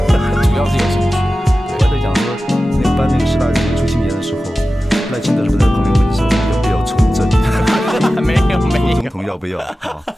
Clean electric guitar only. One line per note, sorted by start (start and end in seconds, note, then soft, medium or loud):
0.10 0.63 G#4 loud
0.66 1.09 F4 medium
1.13 1.81 F#4 medium
1.81 2.35 G#4 medium
2.85 3.16 F#4 medium
3.20 4.41 E4 medium
5.62 6.15 G4 loud
6.18 6.62 E4 medium
6.64 7.29 F#4 medium
7.33 7.86 A4 medium
8.36 8.67 G4 medium
8.70 9.01 F4 medium